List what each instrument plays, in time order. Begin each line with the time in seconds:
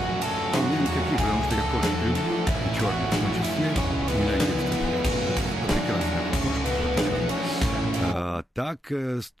Already playing: picked electric bass F#1, distorted electric guitar F#3, lead electric guitar F#4 F#5
0.05 distorted electric guitar A3 C#4 F#4
0.22 distorted electric guitar F#3 A3 C#4 F#4, lead electric guitar A4 A5, ride
0.38 distorted electric guitar A3 C#4 F#4
0.53 distorted electric guitar F#3 A3 C#4 F#4, lead electric guitar F#4 F#5, snare, ride
0.69 distorted electric guitar A3 C#4 F#4, snare
0.85 picked electric bass E2, distorted electric guitar F#3 A3 C#4 F#4, ride
1.02 distorted electric guitar A3 C#4 F#4
1.18 picked electric bass D2, distorted electric guitar D3 A3 D4 F#4, lead electric guitar G#4 G#5, kick, ride
1.33 picked electric bass C#2
1.50 distorted electric guitar D3 A3 D4 F#4, lead electric guitar A4 A5, ride
1.65 picked electric bass C#2, distorted electric guitar A3 D4 F#4
1.82 picked electric bass E2, distorted electric guitar D3 A3 D4 F#4, snare, ride
1.99 distorted electric guitar A3 D4 F#4
2.14 distorted electric guitar D3 A3 D4 F#4, lead electric guitar A4 A5, ride
2.30 distorted electric guitar A3 D4 F#4, muted distorted electric guitar stroke
2.46 picked electric bass A1, distorted electric guitar A2 E3 A3 C#4 E4, lead electric guitar E4 E5, kick, ride
2.62 distorted electric guitar A3 C#4 E4
2.78 distorted electric guitar E3 A3 C#4 E4, lead electric guitar F#4 F#5, ride
2.95 distorted electric guitar A3 C#4 E4
3.11 distorted electric guitar A2 E3 A3 C#4 E4, snare, ride
3.28 distorted electric guitar A3 C#4 E4
3.42 picked electric bass F#1, distorted electric guitar E3 A3 C#4 E4, lead electric guitar E4 E5, ride
3.60 distorted electric guitar A3 C#4 E4
3.75 picked electric bass E1, distorted electric guitar E3 G#3 B3 E4, lead electric guitar C#4 C#5, kick, ride
3.92 picked electric bass C#2
4.08 distorted electric guitar E3 G#3 B3 E4, lead electric guitar B3 B4, ride
4.24 picked electric bass C#2, distorted electric guitar G#3 B3 E4
4.40 picked electric bass C#2, distorted electric guitar E3 G#3 B3 E4, snare, ride
4.55 distorted electric guitar G#3 B3 E4
4.72 distorted electric guitar E3 G#3 B3 E4, ride
4.87 distorted electric guitar G#3 B3 E4, muted distorted electric guitar stroke
5.03 picked electric bass F#1, distorted electric guitar F#3 A3 C#4 F#4, kick, ride
5.19 distorted electric guitar A3 C#4 F#4
5.35 distorted electric guitar F#3 A3 C#4 F#4, kick, ride
5.52 distorted electric guitar A3 C#4 F#4
5.68 distorted electric guitar F#3 A3 C#4 F#4, lead electric guitar D4 D5, snare, ride
5.84 distorted electric guitar A3 C#4 F#4, snare
6.01 picked electric bass E2, distorted electric guitar F#3 A3 C#4 F#4, ride
6.17 distorted electric guitar A3 C#4 F#4
6.32 picked electric bass D2, distorted electric guitar D3 A3 D4 F#4, lead electric guitar C#4 C#5, kick, crash
6.50 picked electric bass C#2
6.65 distorted electric guitar D3 A3 D4 F#4, lead electric guitar B3 B4, ride
6.81 picked electric bass C#2, distorted electric guitar A3 D4 F#4
6.97 picked electric bass B1, distorted electric guitar D3 A3 D4 F#4, snare, ride
7.14 distorted electric guitar A3 D4 F#4, snare
7.29 distorted electric guitar D3 A3 D4 F#4, lead electric guitar C#4 C#5, ride
7.46 distorted electric guitar A3 D4 F#4, muted distorted electric guitar stroke
7.61 picked electric bass A1, distorted electric guitar A2 E3 A3 C#4 E4, kick, ride
7.78 distorted electric guitar A3 C#4 E4
7.93 distorted electric guitar E3 A3 C#4 E4, ride
8.09 distorted electric guitar A3 C#4 E4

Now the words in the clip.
А у меня никаких, потому что я кошек люблю, и черных в том числе. У меня есть приятная, э, прекрасная вот кошка, вот у черная. А, так, э,